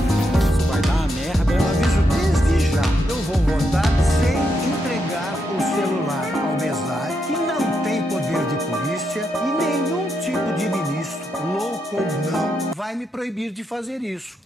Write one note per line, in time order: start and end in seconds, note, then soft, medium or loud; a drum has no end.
0.00 0.31 F3 loud
0.00 0.31 G#3 medium
0.00 0.32 C4 loud
0.00 0.32 D#4 medium
0.00 0.32 G5 loud
0.09 0.18 G#2 medium
0.09 0.23 D#4 medium
0.09 0.23 F4 medium
0.09 0.23 A#4 medium
0.09 open hi-hat loud
0.09 maracas medium
0.09 shaker medium
0.22 closed hi-hat medium
0.22 maracas soft
0.22 shaker medium
0.33 0.65 D#2 medium
0.33 1.56 F3 medium
0.33 1.56 A#3 medium
0.33 0.47 C#4 loud
0.33 1.57 C#4 medium
0.33 0.48 D#4 medium
0.33 1.57 D#4 medium
0.33 0.48 G4 loud
0.33 1.57 G4 loud
0.33 kick loud
0.33 closed hi-hat medium
0.33 maracas soft
0.33 shaker medium
0.48 maracas soft
0.59 muted clean electric guitar stroke soft
0.59 open hi-hat loud
0.59 maracas medium
0.59 shaker medium
0.72 0.80 G2 medium
0.72 0.91 C#4 medium
0.72 0.91 D#4 medium
0.72 0.91 F4 medium
0.72 closed hi-hat medium
0.72 shaker medium
0.72 maracas soft
0.84 kick loud
0.84 clap loud
0.84 closed hi-hat medium
0.84 maracas soft
0.84 shaker medium
0.98 maracas soft
1.09 muted clean electric guitar stroke soft
1.09 open hi-hat loud
1.09 maracas medium
1.09 shaker medium
1.22 muted clean electric guitar stroke soft
1.22 closed hi-hat medium
1.22 maracas soft
1.22 shaker medium
1.34 1.59 A#1 loud
1.34 kick loud
1.34 closed hi-hat medium
1.34 maracas medium
1.34 shaker medium
1.47 1.66 C#4 loud
1.47 1.66 D#4 loud
1.47 1.66 G4 loud
1.47 closed hi-hat medium
1.47 maracas soft
1.58 1.68 D#2 medium
1.58 2.31 F3 loud
1.58 2.31 A#3 medium
1.58 2.32 C#4 medium
1.58 2.32 D#4 loud
1.58 2.32 G4 loud
1.58 open hi-hat loud
1.58 low conga medium
1.58 maracas medium
1.58 shaker medium
1.73 2.10 D#2 loud
1.73 closed hi-hat medium
1.73 maracas soft
1.73 shaker medium
1.84 1.98 C#4 medium
1.84 1.98 D#4 medium
1.84 1.98 G4 medium
1.84 kick loud
1.84 clap loud
1.84 closed hi-hat medium
1.84 shaker soft
1.84 maracas medium
1.98 kick medium
1.98 maracas soft
2.09 2.18 G2 medium
2.09 2.23 C#4 medium
2.09 2.23 D#4 medium
2.09 2.23 G4 loud
2.09 open hi-hat loud
2.09 shaker medium
2.09 maracas medium
2.23 2.65 D#2 medium
2.23 closed hi-hat medium
2.23 maracas soft
2.23 shaker medium
2.33 3.56 F3 medium
2.33 3.56 A#3 medium
2.33 3.56 C#4 medium
2.33 2.48 C#4 loud
2.33 2.48 D#4 loud
2.33 3.57 D#4 medium
2.33 3.57 G4 loud
2.33 2.48 G4 loud
2.33 kick loud
2.33 closed hi-hat medium
2.33 shaker medium
2.33 maracas medium
2.48 closed hi-hat medium
2.48 maracas soft
2.59 muted clean electric guitar stroke soft
2.59 open hi-hat medium
2.59 shaker medium
2.59 maracas medium
2.72 2.80 G2 medium
2.72 2.91 C#4 medium
2.72 2.91 D#4 medium
2.72 2.91 A#4 medium
2.72 closed hi-hat medium
2.72 shaker medium
2.72 maracas soft
2.84 kick loud
2.84 clap loud
2.84 closed hi-hat medium
2.84 shaker medium
2.84 maracas medium
2.98 closed hi-hat medium
2.98 high conga medium
2.98 maracas soft
3.09 muted clean electric guitar stroke soft
3.09 open hi-hat loud
3.09 maracas loud
3.09 shaker medium
3.22 muted clean electric guitar stroke soft
3.22 closed hi-hat medium
3.22 maracas soft
3.22 shaker medium
3.33 kick loud
3.33 closed hi-hat medium
3.33 shaker soft
3.33 maracas medium
3.47 3.66 C#4 loud
3.47 3.66 D#4 loud
3.47 3.66 A#4 loud
3.47 closed hi-hat medium
3.47 maracas soft
3.59 3.83 G5 medium
3.59 open hi-hat medium
3.59 high conga medium
3.59 low conga medium
3.59 shaker medium
3.59 maracas medium
3.72 3.80 D#2 medium
3.72 closed hi-hat medium
3.72 maracas soft
3.72 shaker medium
3.83 4.28 D#2 medium
3.83 3.97 C#4 medium
3.83 3.98 D#4 medium
3.83 3.98 G4 medium
3.83 4.08 F5 medium
3.83 kick loud
3.83 clap loud
3.83 closed hi-hat medium
3.83 high tom medium
3.83 maracas medium
3.83 shaker soft
3.98 4.32 F3 medium
3.98 4.32 A#3 medium
3.98 4.32 C#4 medium
3.98 4.32 D#4 medium
3.98 4.32 G4 loud
3.98 kick medium
3.98 closed hi-hat medium
3.98 high tom medium
3.98 maracas soft
4.08 4.22 C#4 medium
4.08 4.23 D#4 medium
4.08 4.23 G4 loud
4.08 4.33 D#5 medium
4.08 open hi-hat loud
4.08 maracas medium
4.08 shaker medium
4.23 closed hi-hat medium
4.23 mid tom medium
4.23 maracas soft
4.23 shaker medium
4.34 5.56 F3 medium
4.34 5.57 G#3 medium
4.34 5.57 C4 medium
4.34 4.53 D#4 medium
4.34 5.57 D#4 medium
4.34 4.53 F4 medium
4.34 4.54 G#4 loud
4.34 12.34 D#5 medium
4.34 5.57 G5 medium
4.34 downlifter medium
4.34 shaker soft
4.59 shaker medium
4.72 4.84 D#4 medium
4.72 4.84 F4 medium
4.72 4.84 G4 medium
4.72 shaker medium
4.85 shaker soft
4.97 muted clean electric guitar stroke medium
5.08 muted clean electric guitar stroke soft
5.08 shaker medium
5.23 shaker soft
5.33 5.78 D#4 medium
5.33 5.78 F4 medium
5.33 5.79 G#4 medium
5.33 shaker soft
5.58 6.31 F3 medium
5.58 6.31 G#3 medium
5.58 6.31 C4 medium
5.58 6.32 D#4 medium
5.58 6.32 G5 loud
5.58 shaker medium
5.72 5.89 G#4 medium
5.72 shaker medium
5.85 shaker soft
6.10 shaker medium
6.22 6.39 A#4 medium
6.22 muted clean electric guitar stroke soft
6.22 shaker medium
6.33 7.56 F3 medium
6.33 7.56 G#3 medium
6.33 7.56 C4 medium
6.33 6.53 D#4 loud
6.33 7.57 D#4 medium
6.33 6.53 F4 medium
6.33 6.54 G#4 loud
6.33 7.57 G5 medium
6.33 shaker soft
6.59 shaker medium
6.72 6.84 D#4 medium
6.72 6.84 F4 medium
6.72 6.84 G#4 medium
6.72 shaker medium
6.85 shaker soft
6.97 muted clean electric guitar stroke medium
7.09 7.48 F4 medium
7.09 muted clean electric guitar stroke soft
7.09 shaker medium
7.23 shaker medium
7.33 7.78 D#4 medium
7.33 7.78 F4 medium
7.33 7.79 G#4 medium
7.33 shaker soft
7.58 8.31 F3 medium
7.58 8.31 G#3 medium
7.58 8.32 C4 medium
7.58 8.32 D#4 medium
7.58 8.32 G5 loud
7.58 shaker medium
7.73 shaker medium
7.86 shaker soft
8.10 shaker medium
8.22 muted clean electric guitar stroke soft
8.22 shaker soft
8.33 9.56 F3 medium
8.33 9.56 A#3 medium
8.33 8.53 C#4 loud
8.33 9.57 C#4 medium
8.33 8.53 D#4 medium
8.33 9.57 D#4 medium
8.33 8.54 G4 loud
8.33 9.57 G4 medium
8.33 shaker soft
8.60 shaker medium
8.72 8.84 C#4 medium
8.72 8.84 D#4 medium
8.72 8.85 G4 medium
8.72 shaker soft
8.84 shaker soft
8.97 muted clean electric guitar stroke medium
9.09 muted clean electric guitar stroke soft
9.09 shaker medium
9.22 shaker soft
9.34 9.78 C#4 medium
9.34 9.78 D#4 medium
9.34 9.79 G4 medium
9.34 shaker soft
9.58 10.31 F3 medium
9.58 10.31 A#3 medium
9.58 10.31 C#4 medium
9.58 10.32 D#4 medium
9.58 10.32 G4 loud
9.58 shaker medium
9.73 shaker medium
9.85 shaker soft
10.10 shaker medium
10.22 muted clean electric guitar stroke soft
10.22 shaker medium
10.33 11.56 F3 medium
10.33 11.56 A#3 medium
10.33 10.53 C#4 loud
10.33 11.57 C#4 medium
10.33 10.53 D#4 medium
10.33 11.57 D#4 medium
10.33 10.54 G4 loud
10.33 11.57 G4 medium
10.33 shaker soft
10.60 shaker medium
10.72 10.84 C#4 medium
10.72 10.84 D#4 medium
10.72 10.85 G4 medium
10.72 shaker medium
10.85 shaker medium
10.97 muted clean electric guitar stroke medium
11.09 muted clean electric guitar stroke soft
11.09 shaker medium
11.23 shaker medium
11.33 11.78 C#4 medium
11.33 11.78 D#4 medium
11.33 11.79 G4 medium
11.33 shaker soft
11.60 shaker medium
11.73 shaker soft
11.85 shaker soft
11.97 12.31 F3 medium
11.97 12.31 A#3 medium
11.97 12.31 C#4 medium
11.97 12.32 D#4 medium
11.97 12.32 G4 medium
12.10 shaker medium
12.22 muted clean electric guitar stroke soft
12.22 shaker medium
12.33 12.73 F3 medium
12.33 12.73 G#3 medium
12.33 12.73 C4 medium
12.33 12.53 D#4 loud
12.33 12.73 D#4 medium
12.33 12.53 F4 medium
12.33 12.54 G#4 loud
12.33 12.73 D#5 medium
12.33 12.73 G5 medium
12.33 shaker soft
12.60 shaker medium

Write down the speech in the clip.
Isso vai dar uma merda. Eu aviso desde já. Eu vou votar sem entregar o celular ao mesário, que não tem poder de polícia e nenhum tipo de ministro, louco ou não, vai me proibir de fazer isso.